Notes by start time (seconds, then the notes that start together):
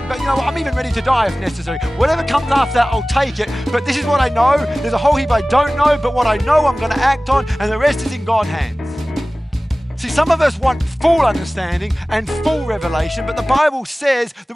Already playing: E1 D4 E4 G#4
0.00 E3 B3 D4
0.18 G#1 B5, snare, closed hi-hat
0.25 E3 B3 D4 E4 G#4
0.35 D2, snare, closed hi-hat
0.39 E5
0.54 muted clean electric guitar stroke
0.73 D2, kick, snare, closed hi-hat
0.90 F#1 E4 F#4 A#4, kick, snare, closed hi-hat
1.09 muted clean electric guitar stroke
1.27 F#1 F#2 E3 A#3 C#4, snare, closed hi-hat
1.45 A#1, muted clean electric guitar stroke, snare, closed hi-hat
1.68 F#5
1.81 A#1 F#2 E3 A#3 C#4 E4 F#4 A#4, kick, snare, closed hi-hat
2.01 F#1 A5, muted clean electric guitar stroke, kick, snare, closed hi-hat
2.19 F#2 E3 A#3 C#4 E5
2.37 F#1, snare, closed hi-hat
2.43 E4 F#4 A5
2.47 F#2 E3 A#3 C#4 A#4
2.56 A#1, snare, closed hi-hat
2.61 F#5
2.73 muted clean electric guitar stroke
2.78 F#5
2.92 A#1, kick, snare, closed hi-hat
3.10 B1, kick, snare, crash
3.29 muted clean electric guitar stroke
3.47 B1 B2 F#3 A3 D#4 A4, snare, closed hi-hat
3.65 F#2 B4, muted clean electric guitar stroke, snare, closed hi-hat
4.01 F#2 B2 F#3 A3 D#4 D5, snare, closed hi-hat
4.20 D#2 D#5, muted clean electric guitar stroke, kick, snare, closed hi-hat
4.39 B2 F#3 A3 D#4
4.56 D#2 D#5, snare, closed hi-hat
4.68 B2 F#3 A3 D#4
4.74 A1 D5, snare, closed hi-hat
4.94 muted clean electric guitar stroke
5.12 D#2, kick, snare, closed hi-hat
5.30 E1 D5, kick, snare, closed hi-hat
5.49 muted clean electric guitar stroke
5.66 E1 E3 B3 D4 G#4, snare, closed hi-hat
5.85 G#1, muted clean electric guitar stroke, snare, closed hi-hat
6.21 G#1 E3 B3 D4 G#4 B4, snare, closed hi-hat
6.39 E1 B4, muted clean electric guitar stroke, kick, snare, closed hi-hat
6.57 E3 B3 D4 G#4
6.77 E1, snare, closed hi-hat
6.86 E3 B3 D4 G#4
6.95 G#1, snare, closed hi-hat
7.13 muted clean electric guitar stroke
7.31 A1 A4, kick, snare, closed hi-hat
7.50 B1, kick, snare, closed hi-hat
7.69 muted clean electric guitar stroke
7.87 B1 B2 F#3 A3 D#4, snare, closed hi-hat
8.05 F#2, muted clean electric guitar stroke, snare, closed hi-hat
8.42 F#2 B2 F#3 A3 D#4, snare, closed hi-hat
8.61 D#2, muted clean electric guitar stroke, kick, snare, closed hi-hat
8.79 B2 F#3 A3 D#4
8.97 D#2, snare, closed hi-hat
9.07 B2 F#3 A3 D#4
9.15 A1, snare, closed hi-hat
9.35 muted clean electric guitar stroke
9.53 A1, kick, snare, closed hi-hat
9.70 B1, kick, snare, closed hi-hat
9.90 muted clean electric guitar stroke
10.08 B1 B2 F#3 A3 D#4, snare, closed hi-hat
10.26 D#2, muted clean electric guitar stroke, snare, closed hi-hat
10.63 D#2 B2 F#3 A3 D#4, kick, snare, closed hi-hat
10.80 B1, muted clean electric guitar stroke, kick, snare, closed hi-hat
11.01 B2 F#3 A3 D#4
11.18 B1, snare, closed hi-hat
11.28 B2 F#3 A3 D#4
11.34 D#2, snare, closed hi-hat
11.55 muted clean electric guitar stroke
11.72 D#2, kick, snare, closed hi-hat
11.90 E1, kick, snare, closed hi-hat
12.09 muted clean electric guitar stroke
12.27 E1 E3 B3 D4 G#4, snare, closed hi-hat
12.45 B1 B4, muted clean electric guitar stroke, snare, closed hi-hat
12.82 B1 E3 B3 D4 G#4, snare, closed hi-hat
12.99 G#1 E5, muted clean electric guitar stroke, kick, snare, closed hi-hat
13.19 E3 B3 D4 G#4
13.37 G#1, snare, closed hi-hat
13.46 E3 B3 D4 G#4
13.53 D5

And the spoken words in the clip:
But you know what? I'm even ready to die if necessary. Whatever comes after that, I'll take it. But this is what I know. There's a whole heap I don't know, but what I know, I'm going to act on, and the rest is in God's hands. See, some of us want full understanding and full revelation, but the Bible says that